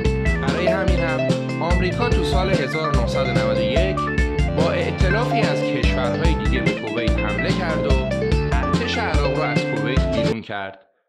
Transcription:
<<
  \new Staff \with { instrumentName = "Clean electric guitar" } { \time 5/4 \key d \minor \tempo 4 = 145 a'8 e''16 d''16 c''16 d''16 e''16 d''8 c''16 c''16 e''16 c''8 c''8 e''8 d''16 a'16 | a'8 f''16 d''16 c''16 d''16 f''16 d''8 c''16 c''16 f''16 c''8 c''8 e''8 d''16 a'16 | a'8 f''16 d''16 c''16 d''16 f''16 d''8 c''16 c''16 f''16 c''8 c''8 e''8 d''16 a'16 | a'8 e''16 d''16 c''16 d''16 e''16 d''8 c''16 c''16 e''16 c''8 c''8 e''8 d''16 a'16 |
a'8 f''16 d''16 c''16 d''16 f''16 d''8 c''16 c''16 f''16 c''8 c''8 e''8 d''16 a'16 | }
  \new Staff \with { instrumentName = "Clean electric guitar" } { \time 5/4 \key d \minor << { r4 a8 e'8 d'8 g'8 a2 | <d a c' f'>4 a8 f'8 c'8 g'8 a2 | r4 a8 f'8 c'8 g'8 a2 | r4 a8 e'8 d'8 g'8 a2 |
r4 c'8 a'8 f'8 bes'8 c'2 | } \\ { c8 e2. e8 bes,8 c8 | d,8 d2. d8 d,8 d8 | d,8 d2. d8 d,8 d8 | c8 e2. e8 c8 e8 |
d,8 d2. d8 d,8 d8 | } >> }
  \new Staff \with { instrumentName = "Fingered electric bass" } { \clef bass \time 5/4 \key d \minor c,8 e,4. c2 a,,4 | d,8 d,8 r4 c,2 d,4 | d,8 f,4. d2 g,4 | c,8 c,8 r4 bes,,2 c,4 |
d,8 f,4. d2 f,4 | }
  \new DrumStaff \with { instrumentName = "Drums" } \drummode { \time 5/4 <hh bd>8 <hh bd sn>8 <hh sn>8 hh8 <hh bd>8 hh8 <hh sn>8 hh8 <hh bd>8 hh8 | <hh bd>8 <hh bd>8 <hh sn>8 hh8 <hh bd>8 hh8 <hh sn>8 hh8 <hh bd>8 hh8 | <hh bd>8 <hh bd>8 <hh sn>8 <hh sn>8 <hh bd>8 <hh sn>8 <hh sn>8 hh8 <hh bd>8 hh8 | <hh bd>8 <hh bd>8 <hh sn>8 hh8 <hh bd>8 hh8 <hh sn>8 <hh sn>8 <hh bd>8 hh8 |
<hh bd>8 <hh bd>8 <hh sn>8 hh8 <hh bd>8 hh8 <hh sn>8 hh8 \tuplet 3/2 { <bd sn>8 sn8 sn8 } | }
>>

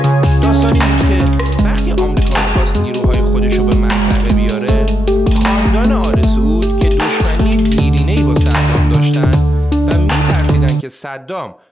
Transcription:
<<
  \new Staff \with { instrumentName = "Analog synth pad" } { \time 4/4 \key fis \minor \tempo 4 = 155 <eis' gis' cis'' gis''>1 | r1 | r1 | r1 |
r1 | r1 | r1 | }
  \new Staff \with { instrumentName = "Synth keys" } { \clef bass \time 4/4 \key fis \minor <cis cis'>4 cis'4 cis4 cis4 | gis4 fis'4 gis4 gis4 | gis4 fis'4 gis4 gis4 | a4 g'4 a4 a4 |
a4 g'4 a4 a4 | d4 d'4 d4 d4 | d4 d'4 d4 d4 | }
  \new Staff \with { instrumentName = "808-style bass" } { \clef bass \time 4/4 \key fis \minor r8 cis,4~ cis,16 cis,8. cis,8 cis,4 | fis,,4. fis,,4 fis,,8 fis,16 r8 fis,,16 | fis,,4. fis,,4 fis,,8 fis,,8 r8 | g,,4. g,,4 g,,4~ g,,16 d,16 |
g,,4. g,,8 r8 g,,8 g,,4 | d,4. d,4 d,8 d16 r8 d,16 | d,4. d,4 d,8 d,8 r8 | }
  \new DrumStaff \with { instrumentName = "Drums" } \drummode { \time 4/4 hh8 hho8 \tuplet 3/2 { hh16 r16 r16 hh16 hh16 hh16 } <hc hh>8 hh8 \tuplet 3/2 { hh16 hh16 hh16 <hh ss>16 hh16 hh16 } | hh8 hh8 hh8 hh32 hh32 hh32 hh32 <hc hh>4 hh8 hh8 | hh4 hh8 hh8 <hc hh>8 hh32 hh32 hh32 hh32 hh8 hh8 | hh8 hh8 hh8 hh32 hh32 hh32 hh32 <hc hh>4 hh8 hh8 |
hh4 hh8 hh16 hh16 <hc hh>8 hh32 hh32 hh32 hh32 \tuplet 3/2 { hh16 hh16 hh16 <hh hho>16 hh16 hh16 } | hh8 hh8 hh8 hh32 hh32 hh32 hh32 hc4 hh8 hh8 | hh4 hh8 hh8 <hc hh>8 hh32 hh32 hh32 hh32 hh8 hh8 | }
>>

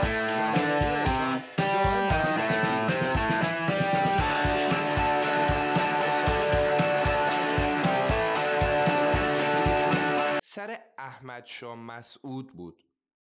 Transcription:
<<
  \new Staff \with { instrumentName = "Overdriven electric guitar" } { \time 4/4 \key d \lydian \tempo 4 = 115 <a, a>4 <d d'>4 <c c'>8 r8 <g g'>4 | <dis dis'>8 <a, a>4 <c c'>8 <a, a>8 <e e'>8 <g g'>4 | <d d' fis' a'>4 <d d' fis' a'>8 <d d' fis' a'>8 <d d' fis' a'>4 <d d' fis' a'>8 <d d' fis' a'>8 | <d d' fis' a'>4 <d d' fis' a'>8 <d d' fis' a'>8 <d d' fis' a'>4 <c g c' g'>8 <a, e a e' a'>8 |
<d d' fis' a'>4 <d d' fis' a'>8 <d d' fis' a'>8 <d d' fis' a'>4 <d d' fis' a'>8 <d d' fis' a'>8 | }
  \new DrumStaff \with { instrumentName = "Drums" } \drummode { \time 4/4 <bd cymr>8 cymr8 <cymr sn>8 <bd cymr>8 <bd cymr>8 cymr8 <cymr sn>8 <bd cymr>8 | <bd sn>16 sn8 sn16 sn8 sn16 sn16 bd16 sn16 sn8 sn16 sn16 sn16 sn16 | <cymc bd>8 <bd cymr>8 <cymr sn>8 <bd cymr>8 cymr16 sn16 <bd cymr>8 <cymr sn>8 cymr8 | <bd cymr>8 <bd cymr>8 <cymr sn>8 <bd cymr>8 cymr8 <bd cymr>8 <cymr sn>8 <bd cymr sn>8 |
cymr8 <bd cymr>8 <cymr sn>8 <bd cymr>8 cymr16 sn16 <bd cymr>8 <cymr sn>8 cymr8 | }
>>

